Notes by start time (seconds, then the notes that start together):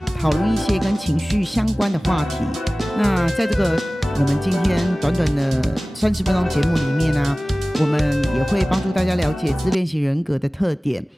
Already playing: A3 D4 F#4 A4
0.07 E4, kick, closed hi-hat
0.19 C2, closed hi-hat
0.30 A1 B3 C4 D4 G4, kick, closed hi-hat
0.56 B3 C4 D4 G4, closed hi-hat
0.69 C2, kick, closed hi-hat
0.81 snare
0.94 snare
1.06 E2, closed hi-hat
1.19 closed hi-hat
1.30 kick, closed hi-hat
1.43 snare, closed hi-hat
1.55 C2, closed hi-hat
1.68 closed hi-hat
1.81 snare
2.05 D2 B3 C4 E4 F#4, kick, closed hi-hat
2.18 closed hi-hat
2.30 closed hi-hat
2.54 B3 C4 E4 F#4, closed hi-hat
2.67 A1, kick, closed hi-hat
2.80 A4, snare
3.04 C2, closed hi-hat
3.16 C5, closed hi-hat
3.28 closed hi-hat
3.40 closed hi-hat
3.52 D2 B4, kick, closed hi-hat
3.65 closed hi-hat
3.78 snare
4.02 G1 A3 B3 D4 F#4 A4, kick, closed hi-hat
4.15 G4, closed hi-hat
4.27 closed hi-hat
4.51 A3 B3 D4 F#5, closed hi-hat
4.64 G1, kick, closed hi-hat
4.77 snare
5.02 B1, closed hi-hat
5.15 closed hi-hat
5.26 kick, closed hi-hat
5.39 snare, closed hi-hat
5.51 D2, closed hi-hat
5.63 kick, closed hi-hat
5.77 snare
6.01 D#1, closed hi-hat
6.14 closed hi-hat
6.26 E1 G3 A3 D4 F#4, kick, closed hi-hat
6.45 C5
6.50 G3 A3 D4 E4 B4, closed hi-hat
6.63 G1, kick, closed hi-hat
6.75 snare
7.00 B1, closed hi-hat
7.13 closed hi-hat
7.25 G4, closed hi-hat
7.37 closed hi-hat
7.49 G1, kick, closed hi-hat
7.61 closed hi-hat
7.75 A4, snare
7.99 G#1 C5, kick, closed hi-hat
8.12 closed hi-hat
8.23 A1 B3 C4 D4 G4, kick, closed hi-hat
8.48 A3 C4 D4 F#4, closed hi-hat
8.60 C2, kick, closed hi-hat
8.73 snare
8.98 E2, closed hi-hat
9.10 closed hi-hat
9.22 A3 F#4, kick, closed hi-hat
9.47 C2 B3 G4, closed hi-hat
9.59 closed hi-hat